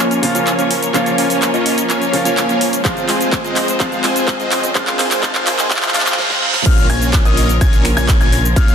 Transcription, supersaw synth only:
0.00 A#3 C#4 F4 C#5 G#5
0.35 A#3 C#4 F4 C#5 G#5
0.59 A#3 C#4 F4 C#5 G#5
0.94 A#3 C#4 F4 C#5 F5
1.18 A#3 C#4 F4 C#5 G#5
1.54 A#3 C#4 F4 C#5 D#5
1.90 A#3 C#4 F4 C#5 G#5
2.25 A#3 C#4 F4 C#5 G#5
2.49 A#3 C#4 F4 C#5 G#5
2.85 G#3 C4 F4 C5 F5
3.09 G#3 C4 F4 C5 G#5
3.44 G#3 C4 F4 C5 D#5
3.80 G#3 C4 F4 C5 F5
4.04 G#3 C4 F4 C5 G#5
4.40 G#3 C4 F4 C5 D#5
4.75 G#3 C4 F4 C5 F5
4.99 G#3 C4 F4 C5 G#5
5.23 G#3 C4 F4 C5 F5
5.47 G#3 C4 F4 C5 G#5
5.71 G#3 C4 F4 C5 F5
5.94 G#3 C4 F4 C5 F5
6.18 G#3 C4 F4 C5 F5
6.42 G#3 C4 F4 C5 F5
6.66 A#3 C#4 F4 C#5 F5
6.90 A#3 C#4 F4 C#5 G#5
7.25 A#3 C#4 F4 C#5 D#5
7.61 A#3 C#4 F4 C#5 G#5
7.97 A#3 C#4 F4 C#5 G#5
8.21 A#3 C#4 F4 C#5 G#5
8.56 A#3 C#4 F4 C#5 F5

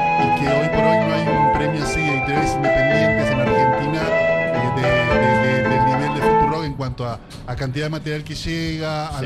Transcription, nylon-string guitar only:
Already playing: E2
0.18 B3 E4 G#4
0.74 A2
1.29 C4 E4 A4
1.84 C3
2.37 C4 E4 G4
2.92 A2
3.46 C4 E4 A4
4.01 E2
4.56 B3 E4 G#4
5.12 A2
5.66 C4 E4 A4
6.20 A2 E3 A3 C4 E4

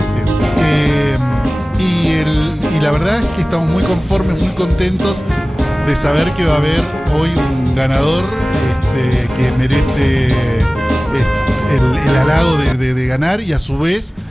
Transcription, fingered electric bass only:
0.00 G1
0.28 G#1
0.58 G1
0.86 G#1
1.31 G#1
1.45 D#2
1.75 G#2
2.34 G#1
2.93 C2
3.08 D2
3.22 D#2
3.67 D#2
3.81 A#1
4.11 D#3
4.71 D#2
5.29 C#2
5.43 C2
5.58 C#2
6.02 C#2
6.17 G#1
6.47 C#3
6.93 muted fingered electric bass stroke
7.07 C#2
7.65 F2
7.79 G1
7.96 G#1
8.39 G#1
8.54 D#2
8.84 G#2
9.41 A#1
10.01 G#1
10.15 G1
10.31 G#1
10.60 D#2
11.20 G#1
11.49 G#2
11.78 D#2
12.07 C2
12.36 D#2
12.66 D#2

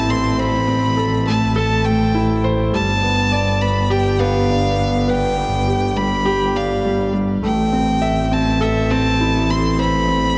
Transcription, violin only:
Already playing: A5
0.09 C6
0.39 B5
1.27 A5
1.56 A5
1.84 G5
2.74 A5
3.61 B5
3.91 G5
4.20 F5
5.09 G5
5.97 B5
6.56 F5
7.44 G5
8.33 A5
8.62 E5
8.91 A5
9.50 C6
9.80 B5

